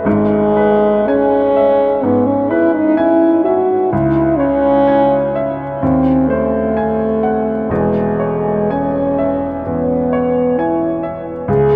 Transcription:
0.04 G#1 G#2 G#3
0.57 B4
1.07 C#4 G#5
1.56 E5
2.03 G#2 B3
2.26 C#4
2.50 E4 B4
2.74 D#4
2.97 E4 G#5
3.44 F#4 E5
3.92 C#2 E4
4.38 C#4 C#5
4.87 G#5
5.36 E5
5.81 D#2 C4
6.29 A3 C5
6.77 G#5
7.23 F#5
7.69 E1 E2 G#3
8.20 C#5
8.71 C#4 G#5
9.18 E5
9.66 E2 B3
10.13 C#5
10.58 E4 G#5
11.03 E5
11.48 C#2 G#4

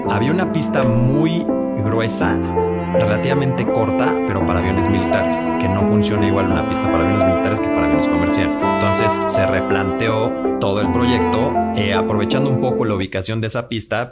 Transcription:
Already playing: A3 E4
0.03 G2 A3 G4
0.42 E4
0.77 C5
1.13 E4
1.47 G3 C4
1.85 E4
2.20 F2 F3 C4 F4 A4
2.56 A4
2.94 C5
3.30 A4
3.67 C4
4.05 A4
4.38 E2 B3 E4 G#4
4.76 E4
5.11 E5
5.46 E4
5.81 G#3
6.16 B3 E4
6.50 A2 A3 C4 A4
6.87 E4
7.21 E5
7.56 D4 E4
7.93 C4
8.29 E4
8.62 G2 G3 E4 G4
8.99 G4
9.34 C4 E5
9.71 G4
10.08 C4
10.45 G4
10.79 F2 B3 F4 A4
11.18 A4
11.53 A3 F5
11.94 A4
12.31 C4
12.70 A4

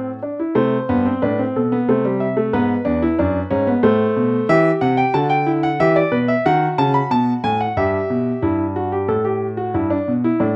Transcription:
Already playing: A2 A4
0.23 D4
0.40 E4
0.55 C3 A3 C5
0.89 G2 B3
1.05 C4
1.22 A2 D4 B4
1.39 C4
1.56 B2 A4
1.72 B3
1.88 C3 A3 C5
2.05 G3
2.20 E5
2.37 A3
2.53 G#2 B3 B4
2.85 E2 D4
3.02 E4
3.19 F#2 D4
3.51 G#2 C#4
3.67 B3
3.83 A2 A3 C5
4.16 B2
4.49 E3 G4 E5
4.81 C3 F#5
4.97 G5
5.14 D3 F#4 A5
5.30 G5
5.46 E4
5.63 F#5
5.80 E3 G4 E5
5.96 D5
6.12 B2 B4
6.28 E5
6.46 D#3 F#4 F#5
6.78 C#3 A5
6.94 B5
7.11 B2 A5
7.44 A2 G#5
7.61 F#5
7.77 G2 G4 E5
8.10 B2
8.42 G2 E4
8.76 F#4
8.92 G4
9.08 A2 A4
9.25 G4
9.57 F#4
9.74 G2 E4
9.90 D4
10.08 B2
10.24 E4
10.40 A2 D4

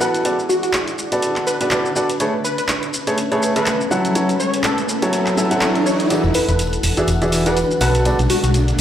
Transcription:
Already playing: E4 D5 F#5
0.01 B3 D4 F#4 A4 B4 F#5, shaker
0.14 closed hi-hat, shaker
0.21 B4
0.25 B3 F#4 A4 B4 D5, closed hi-hat, shaker
0.39 shaker
0.49 F#4, shaker
0.57 A5
0.63 F#4, closed hi-hat, shaker
0.73 clap, closed hi-hat, shaker
0.88 closed hi-hat, shaker
0.98 shaker
1.12 B3 F#4 A4 B4 D5, closed hi-hat, shaker
1.22 closed hi-hat, shaker
1.36 clap, closed hi-hat, shaker
1.47 B4, shaker
1.61 B3 F#4 A4 B4 D5, closed hi-hat, shaker
1.71 B3 F#4 A4 B4 D5, clap, closed hi-hat, shaker
1.86 shaker
1.96 F#4 A4 B4 D5, shaker
2.10 closed hi-hat, shaker
2.20 A3 C#4 G#4 A4 B4 C#5, closed hi-hat, riser, shaker
2.37 A4
2.44 B4, shaker
2.58 B4, closed hi-hat, shaker
2.68 clap, closed hi-hat, shaker
2.83 closed hi-hat, shaker
2.94 G#5, shaker
3.07 A3 G#4 A4 B4 C#5, closed hi-hat, shaker
3.18 closed hi-hat, shaker
3.32 A3 G#4 A4 B4 C#5, closed hi-hat, shaker
3.42 shaker
3.56 A3 G#4 A4 B4 E5, closed hi-hat, shaker
3.66 clap, closed hi-hat, shaker
3.81 shaker
3.91 F#3 E4 F#4 A4 F#5, shaker
4.05 closed hi-hat, shaker
4.15 F#3 E4 F#4 A4 C#5, closed hi-hat, shaker
4.29 closed hi-hat, shaker
4.40 C#5, shaker
4.54 closed hi-hat, shaker
4.64 A4, clap, closed hi-hat, shaker
4.78 closed hi-hat, shaker
4.89 F#5, shaker
5.02 F#3 E4 F#4 A4 C#5, closed hi-hat, shaker
5.13 closed hi-hat, shaker
5.26 clap, closed hi-hat, shaker
5.37 F#3 E4 F#4 A4 E5, shaker
5.51 F#3 E4 F#4 A4 F#5, closed hi-hat, shaker
5.61 clap, closed hi-hat, shaker
5.75 closed hi-hat, shaker
5.86 C#5, shaker
6.00 closed hi-hat, shaker
6.10 E3 D4 F#4 G#4 D5 E5, closed hi-hat, tambourine, riser, shaker
6.24 E1, tambourine
6.34 B4, open hi-hat, tambourine, shaker
6.49 E1 B4, closed hi-hat, tambourine, shaker
6.59 closed hi-hat, tambourine, shaker
6.73 closed hi-hat, tambourine, shaker
6.83 E1, open hi-hat, tambourine, shaker
6.97 E3 F#4 G#4 D5 E5, closed hi-hat, tambourine, shaker
7.07 E1, closed hi-hat, tambourine, shaker
7.22 E3 F#4 G#4 D5 E5, closed hi-hat, tambourine, shaker
7.32 open hi-hat, tambourine, shaker
7.46 E3 F#4 G#4 B4 D5 F#5, closed hi-hat, tambourine, shaker
7.57 closed hi-hat, tambourine, shaker
7.71 tambourine, shaker
7.81 B1 B3 F#4 A4 B4 F#5, open hi-hat, tambourine, shaker
7.94 closed hi-hat, tambourine, shaker
8.05 B3 F#4 A4 B4 D5 A5, closed hi-hat, tambourine, shaker
8.19 B1, closed hi-hat, tambourine, shaker
8.30 F#4, open hi-hat, tambourine, shaker
8.44 B1 F#4, closed hi-hat, tambourine, shaker
8.54 closed hi-hat, tambourine, shaker
8.68 closed hi-hat, tambourine, shaker

